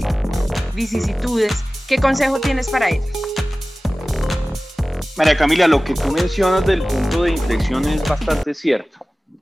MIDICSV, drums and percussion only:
0, 0, Header, 1, 2, 480
1, 0, Start_track
1, 0, Key_signature, -4, "minor"
1, 0, Tempo, 468750
1, 1062, Time_signature, 4, 2, 24, 8
1, 8633, End_track
2, 0, Start_track
2, 0, Title_t, "Drums"
2, 10, Note_on_c, 9, 42, 60
2, 11, Note_on_c, 9, 69, 32
2, 102, Note_on_c, 9, 36, 122
2, 103, Note_off_c, 9, 42, 0
2, 103, Note_off_c, 9, 69, 0
2, 103, Note_on_c, 9, 42, 49
2, 103, Note_on_c, 9, 69, 44
2, 204, Note_off_c, 9, 36, 0
2, 205, Note_off_c, 9, 42, 0
2, 206, Note_off_c, 9, 69, 0
2, 251, Note_on_c, 9, 69, 22
2, 342, Note_on_c, 9, 36, 65
2, 343, Note_off_c, 9, 69, 0
2, 343, Note_on_c, 9, 46, 111
2, 343, Note_on_c, 9, 69, 74
2, 444, Note_off_c, 9, 36, 0
2, 445, Note_off_c, 9, 46, 0
2, 446, Note_off_c, 9, 69, 0
2, 489, Note_on_c, 9, 42, 63
2, 490, Note_on_c, 9, 69, 32
2, 577, Note_on_c, 9, 39, 119
2, 582, Note_off_c, 9, 42, 0
2, 582, Note_on_c, 9, 36, 122
2, 582, Note_on_c, 9, 42, 51
2, 583, Note_off_c, 9, 69, 0
2, 583, Note_on_c, 9, 69, 44
2, 680, Note_off_c, 9, 39, 0
2, 684, Note_off_c, 9, 36, 0
2, 685, Note_off_c, 9, 42, 0
2, 685, Note_off_c, 9, 69, 0
2, 731, Note_on_c, 9, 69, 22
2, 823, Note_on_c, 9, 46, 109
2, 824, Note_off_c, 9, 69, 0
2, 824, Note_on_c, 9, 69, 76
2, 925, Note_off_c, 9, 46, 0
2, 926, Note_off_c, 9, 69, 0
2, 970, Note_on_c, 9, 42, 61
2, 971, Note_on_c, 9, 69, 32
2, 1062, Note_on_c, 9, 36, 115
2, 1063, Note_off_c, 9, 42, 0
2, 1063, Note_on_c, 9, 42, 53
2, 1063, Note_on_c, 9, 51, 61
2, 1064, Note_off_c, 9, 69, 0
2, 1064, Note_on_c, 9, 69, 45
2, 1164, Note_off_c, 9, 36, 0
2, 1166, Note_off_c, 9, 42, 0
2, 1166, Note_off_c, 9, 51, 0
2, 1166, Note_off_c, 9, 69, 0
2, 1211, Note_on_c, 9, 69, 23
2, 1303, Note_on_c, 9, 46, 106
2, 1303, Note_on_c, 9, 51, 85
2, 1304, Note_off_c, 9, 69, 0
2, 1304, Note_on_c, 9, 69, 79
2, 1406, Note_off_c, 9, 46, 0
2, 1406, Note_off_c, 9, 51, 0
2, 1406, Note_off_c, 9, 69, 0
2, 1450, Note_on_c, 9, 42, 65
2, 1451, Note_on_c, 9, 69, 35
2, 1538, Note_on_c, 9, 39, 116
2, 1542, Note_on_c, 9, 36, 113
2, 1543, Note_off_c, 9, 42, 0
2, 1543, Note_on_c, 9, 42, 51
2, 1543, Note_on_c, 9, 51, 58
2, 1544, Note_off_c, 9, 69, 0
2, 1544, Note_on_c, 9, 69, 45
2, 1640, Note_off_c, 9, 39, 0
2, 1644, Note_off_c, 9, 36, 0
2, 1646, Note_off_c, 9, 42, 0
2, 1646, Note_off_c, 9, 51, 0
2, 1646, Note_off_c, 9, 69, 0
2, 1690, Note_on_c, 9, 69, 23
2, 1783, Note_on_c, 9, 46, 110
2, 1783, Note_on_c, 9, 51, 85
2, 1784, Note_off_c, 9, 69, 0
2, 1784, Note_on_c, 9, 69, 81
2, 1885, Note_off_c, 9, 46, 0
2, 1885, Note_off_c, 9, 51, 0
2, 1886, Note_off_c, 9, 69, 0
2, 1930, Note_on_c, 9, 42, 62
2, 1930, Note_on_c, 9, 69, 33
2, 2022, Note_off_c, 9, 42, 0
2, 2022, Note_on_c, 9, 36, 119
2, 2022, Note_on_c, 9, 42, 52
2, 2022, Note_on_c, 9, 51, 59
2, 2023, Note_off_c, 9, 69, 0
2, 2023, Note_on_c, 9, 69, 46
2, 2124, Note_off_c, 9, 36, 0
2, 2125, Note_off_c, 9, 42, 0
2, 2125, Note_off_c, 9, 51, 0
2, 2125, Note_off_c, 9, 69, 0
2, 2170, Note_on_c, 9, 69, 23
2, 2262, Note_on_c, 9, 46, 106
2, 2262, Note_on_c, 9, 51, 83
2, 2263, Note_off_c, 9, 69, 0
2, 2263, Note_on_c, 9, 69, 80
2, 2365, Note_off_c, 9, 46, 0
2, 2365, Note_off_c, 9, 51, 0
2, 2365, Note_off_c, 9, 69, 0
2, 2410, Note_on_c, 9, 42, 64
2, 2410, Note_on_c, 9, 69, 33
2, 2497, Note_on_c, 9, 39, 113
2, 2502, Note_off_c, 9, 42, 0
2, 2502, Note_on_c, 9, 36, 122
2, 2502, Note_on_c, 9, 42, 52
2, 2502, Note_on_c, 9, 51, 58
2, 2503, Note_off_c, 9, 69, 0
2, 2503, Note_on_c, 9, 69, 44
2, 2600, Note_off_c, 9, 39, 0
2, 2604, Note_off_c, 9, 36, 0
2, 2605, Note_off_c, 9, 42, 0
2, 2605, Note_off_c, 9, 51, 0
2, 2605, Note_off_c, 9, 69, 0
2, 2650, Note_on_c, 9, 69, 23
2, 2742, Note_off_c, 9, 69, 0
2, 2742, Note_on_c, 9, 46, 104
2, 2742, Note_on_c, 9, 51, 82
2, 2742, Note_on_c, 9, 69, 77
2, 2844, Note_off_c, 9, 46, 0
2, 2844, Note_off_c, 9, 51, 0
2, 2845, Note_off_c, 9, 69, 0
2, 2889, Note_on_c, 9, 42, 64
2, 2890, Note_on_c, 9, 69, 33
2, 2982, Note_off_c, 9, 42, 0
2, 2982, Note_off_c, 9, 69, 0
2, 2982, Note_on_c, 9, 36, 114
2, 2982, Note_on_c, 9, 42, 54
2, 2982, Note_on_c, 9, 51, 62
2, 2982, Note_on_c, 9, 69, 48
2, 3084, Note_off_c, 9, 36, 0
2, 3084, Note_off_c, 9, 42, 0
2, 3084, Note_off_c, 9, 51, 0
2, 3085, Note_off_c, 9, 69, 0
2, 3130, Note_on_c, 9, 69, 24
2, 3221, Note_on_c, 9, 46, 102
2, 3221, Note_on_c, 9, 51, 86
2, 3222, Note_off_c, 9, 69, 0
2, 3222, Note_on_c, 9, 69, 85
2, 3323, Note_off_c, 9, 46, 0
2, 3323, Note_off_c, 9, 51, 0
2, 3324, Note_off_c, 9, 69, 0
2, 3369, Note_on_c, 9, 42, 67
2, 3370, Note_on_c, 9, 69, 35
2, 3456, Note_on_c, 9, 39, 117
2, 3461, Note_off_c, 9, 42, 0
2, 3461, Note_on_c, 9, 42, 53
2, 3461, Note_on_c, 9, 51, 59
2, 3462, Note_off_c, 9, 69, 0
2, 3462, Note_on_c, 9, 36, 112
2, 3462, Note_on_c, 9, 69, 46
2, 3559, Note_off_c, 9, 39, 0
2, 3564, Note_off_c, 9, 36, 0
2, 3564, Note_off_c, 9, 42, 0
2, 3564, Note_off_c, 9, 51, 0
2, 3564, Note_off_c, 9, 69, 0
2, 3604, Note_on_c, 9, 39, 35
2, 3610, Note_on_c, 9, 69, 23
2, 3701, Note_on_c, 9, 46, 107
2, 3701, Note_on_c, 9, 51, 86
2, 3702, Note_off_c, 9, 69, 0
2, 3702, Note_on_c, 9, 69, 85
2, 3706, Note_off_c, 9, 39, 0
2, 3804, Note_off_c, 9, 46, 0
2, 3804, Note_off_c, 9, 51, 0
2, 3804, Note_off_c, 9, 69, 0
2, 3849, Note_on_c, 9, 42, 65
2, 3849, Note_on_c, 9, 69, 34
2, 3941, Note_off_c, 9, 42, 0
2, 3941, Note_on_c, 9, 42, 52
2, 3941, Note_on_c, 9, 51, 61
2, 3942, Note_off_c, 9, 69, 0
2, 3942, Note_on_c, 9, 36, 114
2, 3942, Note_on_c, 9, 69, 47
2, 4044, Note_off_c, 9, 36, 0
2, 4044, Note_off_c, 9, 42, 0
2, 4044, Note_off_c, 9, 51, 0
2, 4044, Note_off_c, 9, 69, 0
2, 4090, Note_on_c, 9, 69, 24
2, 4182, Note_off_c, 9, 69, 0
2, 4182, Note_on_c, 9, 36, 58
2, 4182, Note_on_c, 9, 46, 103
2, 4182, Note_on_c, 9, 51, 81
2, 4182, Note_on_c, 9, 69, 84
2, 4284, Note_off_c, 9, 36, 0
2, 4284, Note_off_c, 9, 46, 0
2, 4284, Note_off_c, 9, 51, 0
2, 4284, Note_off_c, 9, 69, 0
2, 4328, Note_on_c, 9, 42, 67
2, 4329, Note_on_c, 9, 69, 35
2, 4415, Note_on_c, 9, 39, 116
2, 4421, Note_off_c, 9, 42, 0
2, 4421, Note_off_c, 9, 69, 0
2, 4421, Note_on_c, 9, 36, 113
2, 4421, Note_on_c, 9, 42, 54
2, 4421, Note_on_c, 9, 51, 59
2, 4421, Note_on_c, 9, 69, 47
2, 4518, Note_off_c, 9, 39, 0
2, 4523, Note_off_c, 9, 42, 0
2, 4523, Note_off_c, 9, 51, 0
2, 4524, Note_off_c, 9, 36, 0
2, 4524, Note_off_c, 9, 69, 0
2, 4568, Note_on_c, 9, 69, 24
2, 4660, Note_on_c, 9, 46, 100
2, 4660, Note_on_c, 9, 51, 83
2, 4661, Note_off_c, 9, 69, 0
2, 4661, Note_on_c, 9, 69, 81
2, 4763, Note_off_c, 9, 46, 0
2, 4763, Note_off_c, 9, 51, 0
2, 4763, Note_off_c, 9, 69, 0
2, 4808, Note_on_c, 9, 42, 66
2, 4809, Note_on_c, 9, 69, 36
2, 4901, Note_off_c, 9, 42, 0
2, 4901, Note_off_c, 9, 69, 0
2, 4901, Note_on_c, 9, 36, 112
2, 4901, Note_on_c, 9, 42, 57
2, 4901, Note_on_c, 9, 51, 59
2, 4901, Note_on_c, 9, 69, 48
2, 5003, Note_off_c, 9, 42, 0
2, 5003, Note_off_c, 9, 51, 0
2, 5003, Note_off_c, 9, 69, 0
2, 5004, Note_off_c, 9, 36, 0
2, 5048, Note_on_c, 9, 69, 25
2, 5141, Note_off_c, 9, 69, 0
2, 5141, Note_on_c, 9, 46, 102
2, 5141, Note_on_c, 9, 51, 84
2, 5141, Note_on_c, 9, 69, 85
2, 5243, Note_off_c, 9, 46, 0
2, 5243, Note_off_c, 9, 51, 0
2, 5244, Note_off_c, 9, 69, 0
2, 5289, Note_on_c, 9, 42, 71
2, 5289, Note_on_c, 9, 69, 36
2, 5377, Note_on_c, 9, 39, 117
2, 5381, Note_on_c, 9, 36, 112
2, 5382, Note_off_c, 9, 42, 0
2, 5382, Note_off_c, 9, 69, 0
2, 5382, Note_on_c, 9, 42, 55
2, 5382, Note_on_c, 9, 51, 58
2, 5382, Note_on_c, 9, 69, 47
2, 5479, Note_off_c, 9, 39, 0
2, 5484, Note_off_c, 9, 36, 0
2, 5484, Note_off_c, 9, 42, 0
2, 5484, Note_off_c, 9, 51, 0
2, 5485, Note_off_c, 9, 69, 0
2, 5529, Note_on_c, 9, 69, 23
2, 5620, Note_on_c, 9, 46, 105
2, 5620, Note_on_c, 9, 51, 84
2, 5621, Note_off_c, 9, 69, 0
2, 5621, Note_on_c, 9, 69, 86
2, 5723, Note_off_c, 9, 46, 0
2, 5723, Note_off_c, 9, 51, 0
2, 5723, Note_off_c, 9, 69, 0
2, 5768, Note_on_c, 9, 42, 68
2, 5768, Note_on_c, 9, 69, 34
2, 5860, Note_off_c, 9, 42, 0
2, 5860, Note_on_c, 9, 42, 55
2, 5860, Note_on_c, 9, 51, 59
2, 5861, Note_off_c, 9, 69, 0
2, 5861, Note_on_c, 9, 36, 115
2, 5861, Note_on_c, 9, 69, 49
2, 5963, Note_off_c, 9, 36, 0
2, 5963, Note_off_c, 9, 42, 0
2, 5963, Note_off_c, 9, 51, 0
2, 5963, Note_off_c, 9, 69, 0
2, 6009, Note_on_c, 9, 69, 24
2, 6100, Note_on_c, 9, 46, 102
2, 6100, Note_on_c, 9, 51, 80
2, 6101, Note_off_c, 9, 69, 0
2, 6101, Note_on_c, 9, 69, 83
2, 6203, Note_off_c, 9, 46, 0
2, 6203, Note_off_c, 9, 51, 0
2, 6203, Note_off_c, 9, 69, 0
2, 6248, Note_on_c, 9, 42, 68
2, 6248, Note_on_c, 9, 69, 35
2, 6335, Note_on_c, 9, 39, 120
2, 6341, Note_off_c, 9, 42, 0
2, 6341, Note_off_c, 9, 69, 0
2, 6341, Note_on_c, 9, 36, 116
2, 6341, Note_on_c, 9, 42, 55
2, 6341, Note_on_c, 9, 51, 58
2, 6341, Note_on_c, 9, 69, 48
2, 6438, Note_off_c, 9, 39, 0
2, 6443, Note_off_c, 9, 36, 0
2, 6443, Note_off_c, 9, 42, 0
2, 6443, Note_off_c, 9, 51, 0
2, 6444, Note_off_c, 9, 69, 0
2, 6489, Note_on_c, 9, 69, 24
2, 6581, Note_on_c, 9, 46, 99
2, 6581, Note_on_c, 9, 51, 80
2, 6582, Note_off_c, 9, 69, 0
2, 6582, Note_on_c, 9, 69, 81
2, 6684, Note_off_c, 9, 46, 0
2, 6684, Note_off_c, 9, 51, 0
2, 6684, Note_off_c, 9, 69, 0
2, 6728, Note_on_c, 9, 42, 69
2, 6729, Note_on_c, 9, 69, 36
2, 6821, Note_off_c, 9, 42, 0
2, 6821, Note_off_c, 9, 69, 0
2, 6821, Note_on_c, 9, 36, 116
2, 6821, Note_on_c, 9, 42, 58
2, 6821, Note_on_c, 9, 51, 58
2, 6821, Note_on_c, 9, 69, 47
2, 6923, Note_off_c, 9, 42, 0
2, 6923, Note_off_c, 9, 51, 0
2, 6924, Note_off_c, 9, 36, 0
2, 6924, Note_off_c, 9, 69, 0
2, 6969, Note_on_c, 9, 69, 24
2, 7061, Note_off_c, 9, 69, 0
2, 7061, Note_on_c, 9, 46, 104
2, 7061, Note_on_c, 9, 51, 78
2, 7061, Note_on_c, 9, 69, 84
2, 7163, Note_off_c, 9, 46, 0
2, 7163, Note_off_c, 9, 51, 0
2, 7164, Note_off_c, 9, 69, 0
2, 7208, Note_on_c, 9, 42, 72
2, 7208, Note_on_c, 9, 69, 35
2, 7296, Note_on_c, 9, 39, 118
2, 7301, Note_off_c, 9, 42, 0
2, 7301, Note_on_c, 9, 36, 115
2, 7301, Note_on_c, 9, 42, 55
2, 7301, Note_on_c, 9, 51, 55
2, 7302, Note_off_c, 9, 69, 0
2, 7302, Note_on_c, 9, 69, 47
2, 7398, Note_off_c, 9, 39, 0
2, 7404, Note_off_c, 9, 36, 0
2, 7404, Note_off_c, 9, 42, 0
2, 7404, Note_off_c, 9, 51, 0
2, 7404, Note_off_c, 9, 69, 0
2, 7444, Note_on_c, 9, 39, 38
2, 7449, Note_on_c, 9, 69, 24
2, 7541, Note_on_c, 9, 46, 106
2, 7541, Note_on_c, 9, 51, 82
2, 7542, Note_off_c, 9, 69, 0
2, 7542, Note_on_c, 9, 69, 86
2, 7546, Note_off_c, 9, 39, 0
2, 7644, Note_off_c, 9, 46, 0
2, 7644, Note_off_c, 9, 51, 0
2, 7644, Note_off_c, 9, 69, 0
2, 7689, Note_on_c, 9, 42, 71
2, 7689, Note_on_c, 9, 69, 35
2, 7781, Note_off_c, 9, 42, 0
2, 7781, Note_on_c, 9, 36, 115
2, 7781, Note_on_c, 9, 42, 56
2, 7781, Note_on_c, 9, 51, 58
2, 7782, Note_off_c, 9, 69, 0
2, 7782, Note_on_c, 9, 69, 47
2, 7884, Note_off_c, 9, 36, 0
2, 7884, Note_off_c, 9, 42, 0
2, 7884, Note_off_c, 9, 51, 0
2, 7884, Note_off_c, 9, 69, 0
2, 7928, Note_on_c, 9, 46, 61
2, 7929, Note_on_c, 9, 69, 24
2, 8022, Note_off_c, 9, 46, 0
2, 8022, Note_off_c, 9, 69, 0
2, 8022, Note_on_c, 9, 36, 61
2, 8022, Note_on_c, 9, 46, 103
2, 8022, Note_on_c, 9, 51, 75
2, 8022, Note_on_c, 9, 69, 83
2, 8124, Note_off_c, 9, 36, 0
2, 8124, Note_off_c, 9, 46, 0
2, 8124, Note_off_c, 9, 51, 0
2, 8125, Note_off_c, 9, 69, 0
2, 8169, Note_on_c, 9, 42, 71
2, 8169, Note_on_c, 9, 69, 36
2, 8256, Note_on_c, 9, 39, 121
2, 8261, Note_on_c, 9, 36, 118
2, 8262, Note_off_c, 9, 42, 0
2, 8262, Note_off_c, 9, 69, 0
2, 8262, Note_on_c, 9, 42, 55
2, 8262, Note_on_c, 9, 48, 61
2, 8262, Note_on_c, 9, 51, 56
2, 8262, Note_on_c, 9, 69, 47
2, 8359, Note_off_c, 9, 39, 0
2, 8364, Note_off_c, 9, 36, 0
2, 8364, Note_off_c, 9, 42, 0
2, 8364, Note_off_c, 9, 48, 0
2, 8364, Note_off_c, 9, 51, 0
2, 8364, Note_off_c, 9, 69, 0
2, 8409, Note_on_c, 9, 38, 64
2, 8410, Note_on_c, 9, 69, 24
2, 8502, Note_off_c, 9, 38, 0
2, 8502, Note_on_c, 9, 38, 84
2, 8502, Note_on_c, 9, 46, 100
2, 8502, Note_on_c, 9, 51, 76
2, 8503, Note_off_c, 9, 69, 0
2, 8503, Note_on_c, 9, 69, 81
2, 8604, Note_off_c, 9, 38, 0
2, 8604, Note_off_c, 9, 46, 0
2, 8604, Note_off_c, 9, 51, 0
2, 8605, Note_off_c, 9, 69, 0
2, 8633, End_track
0, 0, End_of_file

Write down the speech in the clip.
vicisitudes, ¿qué consejo tienes para ellas? María Camila, lo que tú mencionas del punto de inflexión es bastante cierto.